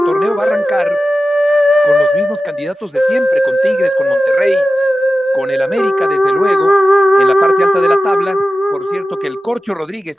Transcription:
Already playing: F4
0.12 G4
0.26 G#4
0.39 C5
0.51 D5
0.66 C5
0.82 D5
2.95 C5
3.94 C#5
4.21 C5
4.50 C#5
4.77 C5
5.77 G4

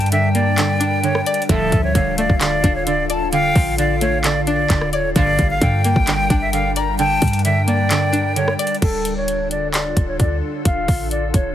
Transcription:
Already playing: G2 D3 G3 D4 A#4 D5 G5
0.01 closed hi-hat
0.06 closed hi-hat
0.12 D3 E5 G5, closed hi-hat
0.35 A#3 D5, closed hi-hat
0.58 D3, clap, closed hi-hat
0.80 D4, closed hi-hat
1.03 D3 C#5, closed hi-hat
1.15 cross-stick
1.26 D5, closed hi-hat
1.34 closed hi-hat
1.42 closed hi-hat
1.49 D1 D2 A2 D3 F3 F4 A4 E5, kick, closed hi-hat
1.72 D2 F3, kick, closed hi-hat
1.84 C#5
1.95 D1 D3 F5, kick, closed hi-hat
2.18 A3 D5, closed hi-hat
2.30 D1, kick
2.41 D3 D5, clap, closed hi-hat
2.64 D1 D4, kick, closed hi-hat
2.75 C#5
2.87 D3 D5, closed hi-hat
3.10 D5 A5, closed hi-hat
3.32 D3 F5 G5, closed hi-hat
3.55 A1 F3, kick, open hi-hat
3.78 D3 D5 F5, closed hi-hat
4.01 A3 C#5, closed hi-hat
4.24 D3 D5, clap, closed hi-hat
4.47 D4 D5, closed hi-hat
4.70 D1 D3, kick, clap, closed hi-hat
4.81 cross-stick
4.93 C#5 D5, closed hi-hat
5.16 G1 A#1 G2 D3 G3 D4 A#4 D5 F5 G5, kick, closed hi-hat
5.38 G1 G3, kick, closed hi-hat
5.50 F5
5.61 G2 D3 G5, kick, closed hi-hat
5.84 A#3 G5, closed hi-hat
5.96 G1, kick
6.07 D3 G5, clap, closed hi-hat
6.30 G1 D4, kick, closed hi-hat
6.42 E5
6.53 D3 F5, closed hi-hat
6.76 D5 A#5, closed hi-hat
6.99 D3 G5 A5, closed hi-hat
7.22 G2 G3, kick, closed hi-hat, open hi-hat
7.28 closed hi-hat
7.33 closed hi-hat
7.39 closed hi-hat
7.44 D3 E5 G5, closed hi-hat
7.68 A#3 D5, closed hi-hat
7.91 D3, clap, closed hi-hat
8.13 D4, closed hi-hat
8.36 D3 C#5, closed hi-hat
8.48 cross-stick
8.59 D5, closed hi-hat
8.67 closed hi-hat
8.75 closed hi-hat
8.82 D1 D3 D4 F4 A4, kick, closed hi-hat, crash
9.05 closed hi-hat
9.17 C#5
9.28 closed hi-hat
9.51 D5, closed hi-hat
9.74 D5, clap, closed hi-hat
9.97 D1, kick, closed hi-hat
10.08 C#5
10.20 D2 D5, kick, closed hi-hat
10.65 D1 F5, kick, closed hi-hat
10.88 A1, kick, open hi-hat
11.11 D5, closed hi-hat
11.34 D1 C#5, kick, closed hi-hat

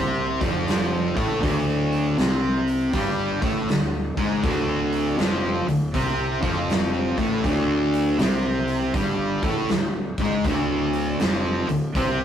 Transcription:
Already playing: C2 C3 C4
0.41 F1 F2 F3, kick, open hi-hat
0.68 snare, open hi-hat
1.16 A1 A2 A3, kick, open hi-hat
1.42 D1 D2 D3, kick, open hi-hat
1.92 open hi-hat
2.17 C2 C3 C4, snare, open hi-hat
2.67 open hi-hat
2.93 G1 G2 G3, kick, open hi-hat
3.42 A1 A2 A3, kick, open hi-hat
3.67 D1 D2, snare, open hi-hat
4.17 G#1 G#2 G#3, kick, open hi-hat
4.43 D1 D2 D3, kick, open hi-hat
4.92 open hi-hat
5.18 F1 F2 F3, snare, open hi-hat
5.67 D1 D2, open hi-hat
5.94 C2 C3 C4, kick, open hi-hat
6.41 F1 F2 F3, kick, open hi-hat
6.70 snare, open hi-hat
7.17 A1 A2 A3, kick, open hi-hat
7.44 D1 D2 D3, kick, open hi-hat
7.93 open hi-hat
8.18 C2 C3 C4, snare, open hi-hat
8.68 open hi-hat
8.94 G1 G2 G3, kick, open hi-hat
9.43 A1 A2 A3, kick, open hi-hat
9.69 D1 D2, snare, open hi-hat
10.18 G#1 G#2 G#3, kick, open hi-hat
10.44 D1 D2 D3, kick, open hi-hat
10.93 open hi-hat
11.20 F1 F2 F3, snare, open hi-hat
11.68 D1 D2, open hi-hat
11.95 C2 C3 C4, kick, open hi-hat

